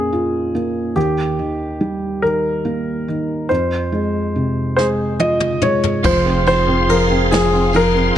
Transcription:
0.00 0.92 F2 medium
0.00 0.55 A#3 soft
0.00 0.92 C#4 soft
0.00 1.00 G#4 medium
0.13 0.94 F4 soft
0.55 0.95 A#3 soft
0.96 3.46 D#2 medium
0.96 2.26 G4 medium
1.39 2.21 D#3 soft
1.81 3.46 G3 soft
2.22 3.07 D#3 soft
2.22 3.53 A#4 medium
2.65 3.47 A#3 soft
3.08 3.49 D#3 soft
3.49 6.01 F2 medium
3.49 4.75 C5 medium
3.92 4.76 G#3 soft
4.36 6.01 C3 soft
4.76 5.60 G#3 soft
4.76 5.69 G#4 medium
4.76 4.86 C5 medium
4.76 snare soft
5.19 6.02 F4 medium
5.19 5.64 D#5 medium
5.19 high tom medium
5.40 mid tom medium
5.62 6.03 G#3 soft
5.62 6.02 C#5 medium
5.62 mid tom medium
5.83 floor tom medium
6.03 8.12 F1 loud
6.03 6.46 F3 medium
6.03 8.18 F3 medium
6.03 8.18 G#4 medium
6.03 6.46 C5 medium
6.03 8.18 F5 medium
6.03 8.18 C6 medium
6.03 kick medium
6.03 crash medium
6.25 6.66 C4 medium
6.47 6.87 F3 medium
6.47 7.31 C4 medium
6.47 6.91 C5 loud
6.47 ride soft
6.67 7.09 C4 medium
6.88 7.30 F3 medium
6.88 7.72 F4 medium
6.88 7.33 A#4 medium
6.88 ride medium
7.10 7.52 C4 medium
7.31 7.73 F3 medium
7.31 8.15 C4 medium
7.31 7.75 G#4 medium
7.31 snare loud
7.31 ride medium
7.53 7.93 C4 medium
7.73 8.15 F3 medium
7.73 8.18 F4 medium
7.73 8.18 A#4 medium
7.73 ride soft
7.95 8.18 C4 medium

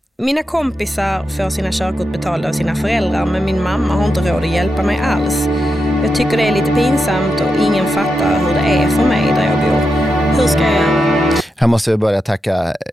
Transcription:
0.38 7.12 D2 medium
0.38 11.40 D3 medium
0.38 11.40 E3 medium
0.38 11.40 D4 medium
0.75 11.40 D4 medium
1.33 11.40 A3 medium
2.76 11.40 F#4 medium
7.16 11.40 D2 medium
10.56 11.39 E3 medium

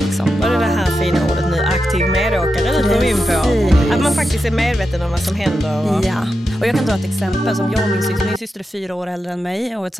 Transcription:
0.00 0.40 G2 medium
0.26 0.40 D#3 medium
0.26 0.40 A3 medium
0.26 0.40 D4 medium
0.26 ride soft
0.42 0.83 F2 medium
0.42 0.83 D4 medium
0.42 0.82 F4 medium
0.42 kick soft
0.42 ride medium
0.85 1.27 D#2 medium
0.85 1.13 F4 medium
0.85 1.13 A4 medium
0.85 kick soft
0.85 hi-hat pedal soft
0.85 ride medium
1.13 1.26 D#3 medium
1.13 1.27 A3 medium
1.13 1.27 D4 medium
1.13 1.27 F4 medium
1.13 1.27 A4 medium
1.13 snare soft
1.28 1.70 D2 medium
1.28 1.55 F4 medium
1.28 1.54 A4 medium
1.28 kick soft
1.28 ride medium
1.57 1.71 G4 medium
1.57 1.72 A#4 loud
1.71 2.13 C2 medium
1.71 1.97 A4 medium
1.71 1.98 C5 medium
1.71 kick soft
1.71 hi-hat pedal soft
1.71 ride medium
2.00 2.40 A#4 medium
2.00 2.40 D5 loud
2.14 2.56 A#1 medium
2.14 kick soft
2.14 ride medium
2.42 2.96 G4 medium
2.42 3.02 A#4 loud
2.58 2.99 G#1 medium
2.58 kick soft
2.58 hi-hat pedal medium
2.58 ride medium
2.85 ride soft
3.00 3.42 F1 medium
3.00 3.41 F4 medium
3.00 3.45 G#4 medium
3.00 kick soft
3.00 ride medium
3.15 snare soft
3.29 snare soft
3.43 3.86 C2 medium
3.43 3.71 D4 medium
3.43 3.71 F4 medium
3.43 kick soft
3.43 hi-hat pedal medium
3.43 ride medium
3.71 4.27 D#3 medium
3.71 4.27 A3 medium
3.71 4.27 D4 medium
3.71 4.13 D4 medium
3.71 4.13 F4 medium
3.71 kick medium
3.71 crash medium
3.87 4.29 F2 medium
4.30 4.72 D2 medium
4.30 kick soft
4.30 hi-hat pedal medium
4.30 ride medium
4.58 snare soft
4.58 ride soft
4.74 5.15 C2 medium
4.74 kick soft
4.74 ride medium
5.17 5.43 F2 medium
5.17 kick soft
5.17 hi-hat pedal medium
5.17 ride medium
5.45 5.52 F2 soft
5.45 5.59 D#3 medium
5.45 5.59 A3 medium
5.45 5.60 D4 medium
5.45 ride medium
5.60 6.02 A2 medium
5.60 kick soft
5.60 ride medium
6.03 6.45 A#2 medium
6.03 kick soft
6.03 hi-hat pedal medium
6.03 ride medium
6.32 ride soft
6.46 6.88 A2 medium
6.46 kick soft
6.46 ride medium
6.74 6.87 D#3 medium
6.74 6.88 A3 medium
6.74 6.88 D4 medium
6.74 snare soft
6.89 7.31 G2 medium
6.89 kick soft
6.89 hi-hat pedal medium
6.89 ride medium
7.18 ride soft
7.28 7.32 F#4 medium
7.33 7.74 A#2 medium
7.33 7.73 D4 medium
7.33 7.74 G4 medium
7.33 kick soft
7.33 ride medium
7.76 8.17 G#2 medium
7.76 8.17 G4 medium
7.76 8.19 A#4 medium
7.76 kick soft
7.76 hi-hat pedal medium
7.76 ride medium
8.04 ride soft
8.19 8.36 G2 medium
8.19 8.36 G4 medium
8.19 8.36 A#4 medium
8.19 kick soft
8.19 ride medium

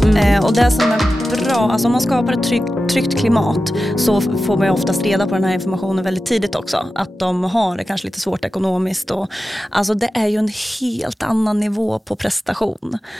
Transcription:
0.02 1.00 D#3 loud
0.02 kick loud
0.02 closed hi-hat medium
0.12 closed hi-hat medium
0.22 1.20 F#3 medium
0.22 kick loud
0.22 closed hi-hat medium
0.32 closed hi-hat soft
0.42 1.19 A#3 medium
0.42 closed hi-hat soft
0.48 closed hi-hat medium
0.55 closed hi-hat medium
0.61 0.99 D#4 medium
0.61 kick medium
0.61 closed hi-hat medium
0.71 closed hi-hat medium
0.81 1.59 D#5 loud
0.81 clap loud
0.81 closed hi-hat medium
0.91 closed hi-hat medium
1.00 1.59 D#4 medium
1.00 kick medium
1.00 clap loud
1.00 closed hi-hat medium
1.10 closed hi-hat medium
1.20 1.59 A#3 medium
1.20 closed hi-hat soft
1.25 closed hi-hat medium
1.30 closed hi-hat medium
1.35 closed hi-hat medium
1.40 1.59 F#3 medium
1.40 closed hi-hat soft
1.45 closed hi-hat medium
1.49 closed hi-hat medium
1.54 closed hi-hat medium
1.59 2.57 A#2 medium
1.79 2.77 C#3 medium
1.98 2.75 F3 medium
2.18 2.56 A#3 medium
2.37 3.16 C#4 loud
2.57 3.16 A#3 medium
2.77 3.16 F3 medium
2.96 3.16 C#3 medium
3.16 4.14 G#2 medium
3.36 4.34 D#3 medium
3.55 4.32 F#3 medium
3.75 4.13 G#3 medium
3.95 4.73 B3 loud
4.14 4.73 G#3 medium
4.34 4.73 F#3 medium
4.53 4.73 D#3 medium
4.67 7.71 C#3 medium
4.71 7.75 F3 medium
4.75 7.79 A#3 medium
4.75 7.83 C#4 medium

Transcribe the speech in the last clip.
Mm. Eh, och Det som är bra, alltså om man skapar ett trygg, tryggt klimat så får man ju oftast reda på den här informationen väldigt tidigt också. Att de har det kanske lite svårt ekonomiskt. Och, alltså det är ju en helt annan nivå på prestation.